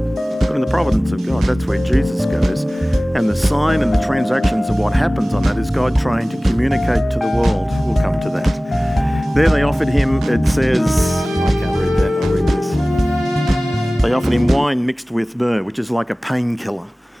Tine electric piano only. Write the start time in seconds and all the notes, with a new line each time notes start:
Already playing: D#3 A3 D4 C5
0.17 D#5
0.44 C5
0.92 F3 A3 C4
1.69 C5
1.93 F3 A3 C4 A4
2.20 D5
2.94 C5
3.68 G3 A3 D#4 D#5
3.93 F5
4.44 F5
4.94 D3 A3 C4
6.71 F5
6.96 D#5
7.21 G5
7.70 D3 D#3 A3
7.96 D#5
8.72 F5
8.96 D3 D#3 A3 G5
9.46 D#5
10.21 D#3 A3 D4
10.96 F3 D#4 G4 A4
12.22 F3 D#4 G4 G#4
12.30 A4
12.72 D3 A3 C4 D#4
12.80 F4
14.23 D3 A3 C4 F4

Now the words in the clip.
But in the providence of God, that's where Jesus goes. And the sign and the transactions of what happens on that is God trying to communicate to the world. We'll come to that. There they offered him, it says, I can't read that, I'll read this. They offered him wine mixed with myrrh, which is like a painkiller